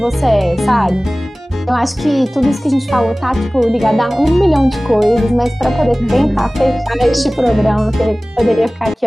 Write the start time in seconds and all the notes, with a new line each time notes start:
Already playing: C5
0.10 C2 F3 C4 D#4 G#4 A#4
0.41 A4
0.56 C#2 F3 C4 D#4 G#4
0.89 G4
1.03 D#2 F3 C4 D#4 G#4
1.32 F4, muted upright bass stroke
1.49 F2 F3 C4 D#4 G#4
1.96 A#2 F3 G#3 C#4 F4 G#4 A#4
2.26 G4
2.42 G#2 F3 G#3 C#4 F4 G#4 A#4
2.57 A#4
2.72 C5
2.88 F2 F3 G#3 C#4 F4 A#4 C#5
3.17 F4
3.33 D#2 F3 G#3 C#4 F4 G#4 A#4
3.62 C5
3.79 C#2 F3 G#3 C#4 F4 A#4 C#5
4.11 F5
4.24 C2 F3 G#3 C#4 F4 A#4 A#5
4.56 G5
4.71 A#1 F3 G#3 C#4 F4 A#4 G#5
5.02 F5
5.16 G#1 F3 G#3 C#4 F4 A#4 G5
5.46 F#5
5.62 F1 F3 C4 D#4 G#4 F5
5.94 G#4
6.07 G1 F3 C4 D#4 G#4 C5
6.39 D#5
6.54 G#1 F3 C4 D#4 G#4 F5
6.86 D#5
7.00 A#1 F3 C4 D#4 G#4
7.05 C#5
7.32 C5
7.47 C2 F3 C4 D#4 G#4 A#4
7.78 A4
7.93 D#2 F3 C4 D#4 G#4
8.22 G4
8.38 F2 F3 C4 D#4 G#4
8.67 D#4
8.84 G#2 F3 C4 D#4 G#4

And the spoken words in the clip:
você é, sabe? Uhum. Eu acho que tudo isso que a gente falou tá, tipo, ligado a um milhão de coisas, mas para poder uhum. tentar uhum. fechar este programa, que poderia ficar aqui